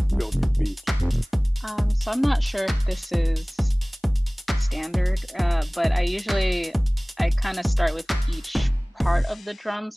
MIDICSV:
0, 0, Header, 1, 3, 480
1, 0, Start_track
1, 0, Tempo, 451128
1, 1418, Time_signature, 4, 2, 24, 8
1, 10387, End_track
2, 0, Start_track
2, 0, Title_t, "FM bass"
2, 0, Program_c, 0, 39
2, 103, Note_on_c, 0, 36, 88
2, 200, Note_off_c, 0, 36, 0
2, 344, Note_on_c, 0, 29, 94
2, 544, Note_off_c, 0, 29, 0
2, 584, Note_on_c, 0, 29, 77
2, 680, Note_off_c, 0, 29, 0
2, 1062, Note_on_c, 0, 41, 95
2, 1160, Note_off_c, 0, 41, 0
2, 1178, Note_on_c, 0, 27, 101
2, 1283, Note_off_c, 0, 27, 0
2, 9099, Note_on_c, 0, 29, 97
2, 9236, Note_off_c, 0, 29, 0
2, 9579, Note_on_c, 0, 29, 99
2, 9801, Note_off_c, 0, 29, 0
2, 10387, End_track
3, 0, Start_track
3, 0, Title_t, "Drums"
3, 102, Note_on_c, 9, 42, 68
3, 102, Note_on_c, 9, 82, 33
3, 208, Note_off_c, 9, 42, 0
3, 208, Note_off_c, 9, 82, 0
3, 217, Note_on_c, 9, 46, 102
3, 324, Note_off_c, 9, 46, 0
3, 342, Note_on_c, 9, 42, 61
3, 342, Note_on_c, 9, 82, 61
3, 449, Note_off_c, 9, 42, 0
3, 449, Note_off_c, 9, 82, 0
3, 458, Note_on_c, 9, 36, 117
3, 458, Note_on_c, 9, 42, 63
3, 458, Note_on_c, 9, 82, 48
3, 564, Note_off_c, 9, 36, 0
3, 564, Note_off_c, 9, 42, 0
3, 564, Note_off_c, 9, 82, 0
3, 583, Note_on_c, 9, 42, 67
3, 583, Note_on_c, 9, 82, 32
3, 689, Note_off_c, 9, 42, 0
3, 689, Note_off_c, 9, 82, 0
3, 698, Note_on_c, 9, 46, 105
3, 805, Note_off_c, 9, 46, 0
3, 822, Note_on_c, 9, 42, 62
3, 822, Note_on_c, 9, 82, 64
3, 929, Note_off_c, 9, 42, 0
3, 929, Note_off_c, 9, 82, 0
3, 937, Note_on_c, 9, 36, 119
3, 938, Note_on_c, 9, 39, 108
3, 938, Note_on_c, 9, 42, 66
3, 938, Note_on_c, 9, 82, 50
3, 1044, Note_off_c, 9, 36, 0
3, 1044, Note_off_c, 9, 39, 0
3, 1044, Note_off_c, 9, 42, 0
3, 1044, Note_off_c, 9, 82, 0
3, 1063, Note_on_c, 9, 42, 65
3, 1063, Note_on_c, 9, 82, 32
3, 1169, Note_off_c, 9, 42, 0
3, 1169, Note_off_c, 9, 82, 0
3, 1177, Note_on_c, 9, 46, 104
3, 1284, Note_off_c, 9, 46, 0
3, 1303, Note_on_c, 9, 42, 65
3, 1303, Note_on_c, 9, 82, 65
3, 1409, Note_off_c, 9, 42, 0
3, 1409, Note_off_c, 9, 82, 0
3, 1418, Note_on_c, 9, 36, 126
3, 1418, Note_on_c, 9, 42, 67
3, 1418, Note_on_c, 9, 82, 54
3, 1524, Note_off_c, 9, 36, 0
3, 1525, Note_off_c, 9, 42, 0
3, 1525, Note_off_c, 9, 82, 0
3, 1542, Note_on_c, 9, 42, 64
3, 1542, Note_on_c, 9, 82, 32
3, 1649, Note_off_c, 9, 42, 0
3, 1649, Note_off_c, 9, 82, 0
3, 1658, Note_on_c, 9, 46, 113
3, 1764, Note_off_c, 9, 46, 0
3, 1783, Note_on_c, 9, 42, 61
3, 1783, Note_on_c, 9, 82, 65
3, 1890, Note_off_c, 9, 42, 0
3, 1890, Note_off_c, 9, 82, 0
3, 1898, Note_on_c, 9, 36, 127
3, 1898, Note_on_c, 9, 42, 61
3, 1898, Note_on_c, 9, 82, 55
3, 2004, Note_off_c, 9, 36, 0
3, 2005, Note_off_c, 9, 42, 0
3, 2005, Note_off_c, 9, 82, 0
3, 2023, Note_on_c, 9, 42, 66
3, 2023, Note_on_c, 9, 82, 35
3, 2130, Note_off_c, 9, 42, 0
3, 2130, Note_off_c, 9, 82, 0
3, 2138, Note_on_c, 9, 46, 101
3, 2244, Note_off_c, 9, 46, 0
3, 2263, Note_on_c, 9, 42, 58
3, 2263, Note_on_c, 9, 82, 66
3, 2369, Note_off_c, 9, 42, 0
3, 2369, Note_off_c, 9, 82, 0
3, 2378, Note_on_c, 9, 36, 120
3, 2378, Note_on_c, 9, 42, 62
3, 2378, Note_on_c, 9, 82, 52
3, 2484, Note_off_c, 9, 36, 0
3, 2485, Note_off_c, 9, 42, 0
3, 2485, Note_off_c, 9, 82, 0
3, 2503, Note_on_c, 9, 42, 62
3, 2503, Note_on_c, 9, 82, 33
3, 2609, Note_off_c, 9, 42, 0
3, 2609, Note_off_c, 9, 82, 0
3, 2617, Note_on_c, 9, 46, 106
3, 2724, Note_off_c, 9, 46, 0
3, 2742, Note_on_c, 9, 42, 60
3, 2742, Note_on_c, 9, 82, 65
3, 2849, Note_off_c, 9, 42, 0
3, 2849, Note_off_c, 9, 82, 0
3, 2858, Note_on_c, 9, 36, 120
3, 2858, Note_on_c, 9, 39, 109
3, 2858, Note_on_c, 9, 42, 60
3, 2858, Note_on_c, 9, 82, 55
3, 2964, Note_off_c, 9, 36, 0
3, 2964, Note_off_c, 9, 39, 0
3, 2964, Note_off_c, 9, 42, 0
3, 2964, Note_off_c, 9, 82, 0
3, 2982, Note_on_c, 9, 42, 64
3, 2982, Note_on_c, 9, 82, 34
3, 3089, Note_off_c, 9, 42, 0
3, 3089, Note_off_c, 9, 82, 0
3, 3097, Note_on_c, 9, 46, 99
3, 3203, Note_off_c, 9, 46, 0
3, 3222, Note_on_c, 9, 42, 68
3, 3222, Note_on_c, 9, 82, 72
3, 3328, Note_off_c, 9, 42, 0
3, 3328, Note_off_c, 9, 82, 0
3, 3337, Note_on_c, 9, 42, 65
3, 3337, Note_on_c, 9, 82, 55
3, 3338, Note_on_c, 9, 36, 125
3, 3443, Note_off_c, 9, 42, 0
3, 3443, Note_off_c, 9, 82, 0
3, 3444, Note_off_c, 9, 36, 0
3, 3462, Note_on_c, 9, 42, 59
3, 3462, Note_on_c, 9, 82, 33
3, 3568, Note_off_c, 9, 42, 0
3, 3568, Note_off_c, 9, 82, 0
3, 3577, Note_on_c, 9, 46, 113
3, 3683, Note_off_c, 9, 46, 0
3, 3702, Note_on_c, 9, 42, 58
3, 3702, Note_on_c, 9, 82, 66
3, 3808, Note_off_c, 9, 42, 0
3, 3808, Note_off_c, 9, 82, 0
3, 3818, Note_on_c, 9, 36, 122
3, 3818, Note_on_c, 9, 42, 63
3, 3818, Note_on_c, 9, 82, 53
3, 3924, Note_off_c, 9, 36, 0
3, 3924, Note_off_c, 9, 42, 0
3, 3924, Note_off_c, 9, 82, 0
3, 3942, Note_on_c, 9, 42, 66
3, 3942, Note_on_c, 9, 82, 38
3, 4048, Note_off_c, 9, 42, 0
3, 4048, Note_off_c, 9, 82, 0
3, 4057, Note_on_c, 9, 46, 99
3, 4164, Note_off_c, 9, 46, 0
3, 4182, Note_on_c, 9, 42, 59
3, 4182, Note_on_c, 9, 82, 63
3, 4289, Note_off_c, 9, 42, 0
3, 4289, Note_off_c, 9, 82, 0
3, 4298, Note_on_c, 9, 36, 110
3, 4298, Note_on_c, 9, 42, 59
3, 4298, Note_on_c, 9, 82, 51
3, 4404, Note_off_c, 9, 36, 0
3, 4404, Note_off_c, 9, 42, 0
3, 4404, Note_off_c, 9, 82, 0
3, 4422, Note_on_c, 9, 42, 61
3, 4422, Note_on_c, 9, 82, 33
3, 4528, Note_off_c, 9, 42, 0
3, 4528, Note_off_c, 9, 82, 0
3, 4537, Note_on_c, 9, 46, 98
3, 4643, Note_off_c, 9, 46, 0
3, 4661, Note_on_c, 9, 42, 60
3, 4661, Note_on_c, 9, 82, 64
3, 4768, Note_off_c, 9, 42, 0
3, 4768, Note_off_c, 9, 82, 0
3, 4777, Note_on_c, 9, 36, 120
3, 4777, Note_on_c, 9, 39, 109
3, 4777, Note_on_c, 9, 42, 65
3, 4777, Note_on_c, 9, 82, 52
3, 4884, Note_off_c, 9, 36, 0
3, 4884, Note_off_c, 9, 39, 0
3, 4884, Note_off_c, 9, 42, 0
3, 4884, Note_off_c, 9, 82, 0
3, 4902, Note_on_c, 9, 42, 64
3, 4902, Note_on_c, 9, 82, 33
3, 5008, Note_off_c, 9, 42, 0
3, 5008, Note_off_c, 9, 82, 0
3, 5017, Note_on_c, 9, 46, 89
3, 5123, Note_off_c, 9, 46, 0
3, 5142, Note_on_c, 9, 42, 65
3, 5142, Note_on_c, 9, 82, 72
3, 5248, Note_off_c, 9, 42, 0
3, 5248, Note_off_c, 9, 82, 0
3, 5257, Note_on_c, 9, 42, 63
3, 5257, Note_on_c, 9, 82, 52
3, 5258, Note_on_c, 9, 36, 121
3, 5363, Note_off_c, 9, 42, 0
3, 5363, Note_off_c, 9, 82, 0
3, 5364, Note_off_c, 9, 36, 0
3, 5381, Note_on_c, 9, 42, 61
3, 5381, Note_on_c, 9, 82, 31
3, 5488, Note_off_c, 9, 42, 0
3, 5488, Note_off_c, 9, 82, 0
3, 5496, Note_on_c, 9, 46, 104
3, 5603, Note_off_c, 9, 46, 0
3, 5622, Note_on_c, 9, 42, 64
3, 5622, Note_on_c, 9, 82, 65
3, 5729, Note_off_c, 9, 42, 0
3, 5729, Note_off_c, 9, 82, 0
3, 5738, Note_on_c, 9, 36, 118
3, 5738, Note_on_c, 9, 42, 63
3, 5738, Note_on_c, 9, 82, 54
3, 5844, Note_off_c, 9, 36, 0
3, 5844, Note_off_c, 9, 42, 0
3, 5844, Note_off_c, 9, 82, 0
3, 5862, Note_on_c, 9, 42, 70
3, 5862, Note_on_c, 9, 82, 36
3, 5969, Note_off_c, 9, 42, 0
3, 5969, Note_off_c, 9, 82, 0
3, 5977, Note_on_c, 9, 46, 92
3, 6083, Note_off_c, 9, 46, 0
3, 6102, Note_on_c, 9, 42, 61
3, 6102, Note_on_c, 9, 82, 60
3, 6208, Note_off_c, 9, 42, 0
3, 6208, Note_off_c, 9, 82, 0
3, 6217, Note_on_c, 9, 42, 63
3, 6217, Note_on_c, 9, 82, 55
3, 6218, Note_on_c, 9, 36, 105
3, 6323, Note_off_c, 9, 42, 0
3, 6323, Note_off_c, 9, 82, 0
3, 6324, Note_off_c, 9, 36, 0
3, 6342, Note_on_c, 9, 42, 66
3, 6342, Note_on_c, 9, 82, 32
3, 6448, Note_off_c, 9, 42, 0
3, 6448, Note_off_c, 9, 82, 0
3, 6457, Note_on_c, 9, 46, 101
3, 6564, Note_off_c, 9, 46, 0
3, 6582, Note_on_c, 9, 42, 63
3, 6582, Note_on_c, 9, 82, 64
3, 6689, Note_off_c, 9, 42, 0
3, 6689, Note_off_c, 9, 82, 0
3, 6698, Note_on_c, 9, 36, 114
3, 6698, Note_on_c, 9, 39, 120
3, 6698, Note_on_c, 9, 42, 62
3, 6698, Note_on_c, 9, 82, 54
3, 6804, Note_off_c, 9, 36, 0
3, 6805, Note_off_c, 9, 39, 0
3, 6805, Note_off_c, 9, 42, 0
3, 6805, Note_off_c, 9, 82, 0
3, 6822, Note_on_c, 9, 42, 66
3, 6822, Note_on_c, 9, 82, 32
3, 6929, Note_off_c, 9, 42, 0
3, 6929, Note_off_c, 9, 82, 0
3, 6938, Note_on_c, 9, 46, 91
3, 7044, Note_off_c, 9, 46, 0
3, 7063, Note_on_c, 9, 42, 71
3, 7063, Note_on_c, 9, 82, 67
3, 7169, Note_off_c, 9, 42, 0
3, 7169, Note_off_c, 9, 82, 0
3, 7177, Note_on_c, 9, 42, 65
3, 7177, Note_on_c, 9, 82, 51
3, 7178, Note_on_c, 9, 36, 122
3, 7284, Note_off_c, 9, 42, 0
3, 7284, Note_off_c, 9, 82, 0
3, 7285, Note_off_c, 9, 36, 0
3, 7302, Note_on_c, 9, 42, 65
3, 7302, Note_on_c, 9, 82, 29
3, 7408, Note_off_c, 9, 42, 0
3, 7408, Note_off_c, 9, 82, 0
3, 7417, Note_on_c, 9, 46, 109
3, 7523, Note_off_c, 9, 46, 0
3, 7542, Note_on_c, 9, 42, 68
3, 7542, Note_on_c, 9, 82, 59
3, 7648, Note_off_c, 9, 42, 0
3, 7648, Note_off_c, 9, 82, 0
3, 7658, Note_on_c, 9, 36, 118
3, 7658, Note_on_c, 9, 42, 67
3, 7658, Note_on_c, 9, 82, 51
3, 7764, Note_off_c, 9, 42, 0
3, 7764, Note_off_c, 9, 82, 0
3, 7765, Note_off_c, 9, 36, 0
3, 7782, Note_on_c, 9, 42, 74
3, 7782, Note_on_c, 9, 82, 33
3, 7889, Note_off_c, 9, 42, 0
3, 7889, Note_off_c, 9, 82, 0
3, 7898, Note_on_c, 9, 46, 98
3, 8004, Note_off_c, 9, 46, 0
3, 8023, Note_on_c, 9, 42, 60
3, 8023, Note_on_c, 9, 82, 58
3, 8129, Note_off_c, 9, 42, 0
3, 8129, Note_off_c, 9, 82, 0
3, 8138, Note_on_c, 9, 36, 113
3, 8138, Note_on_c, 9, 42, 63
3, 8138, Note_on_c, 9, 82, 49
3, 8245, Note_off_c, 9, 36, 0
3, 8245, Note_off_c, 9, 42, 0
3, 8245, Note_off_c, 9, 82, 0
3, 8263, Note_on_c, 9, 42, 67
3, 8263, Note_on_c, 9, 82, 33
3, 8369, Note_off_c, 9, 42, 0
3, 8369, Note_off_c, 9, 82, 0
3, 8377, Note_on_c, 9, 46, 106
3, 8484, Note_off_c, 9, 46, 0
3, 8502, Note_on_c, 9, 42, 65
3, 8502, Note_on_c, 9, 82, 61
3, 8609, Note_off_c, 9, 42, 0
3, 8609, Note_off_c, 9, 82, 0
3, 8619, Note_on_c, 9, 36, 113
3, 8619, Note_on_c, 9, 39, 124
3, 8619, Note_on_c, 9, 42, 67
3, 8619, Note_on_c, 9, 82, 53
3, 8725, Note_off_c, 9, 36, 0
3, 8725, Note_off_c, 9, 39, 0
3, 8725, Note_off_c, 9, 42, 0
3, 8725, Note_off_c, 9, 82, 0
3, 8744, Note_on_c, 9, 42, 67
3, 8744, Note_on_c, 9, 82, 31
3, 8850, Note_off_c, 9, 42, 0
3, 8850, Note_off_c, 9, 82, 0
3, 8859, Note_on_c, 9, 46, 89
3, 8965, Note_off_c, 9, 46, 0
3, 8984, Note_on_c, 9, 42, 68
3, 8984, Note_on_c, 9, 82, 67
3, 9090, Note_off_c, 9, 42, 0
3, 9090, Note_off_c, 9, 82, 0
3, 9099, Note_on_c, 9, 36, 126
3, 9099, Note_on_c, 9, 38, 91
3, 9205, Note_off_c, 9, 36, 0
3, 9205, Note_off_c, 9, 38, 0
3, 9578, Note_on_c, 9, 36, 123
3, 9579, Note_on_c, 9, 49, 84
3, 9685, Note_off_c, 9, 36, 0
3, 9685, Note_off_c, 9, 49, 0
3, 10387, End_track
0, 0, End_of_file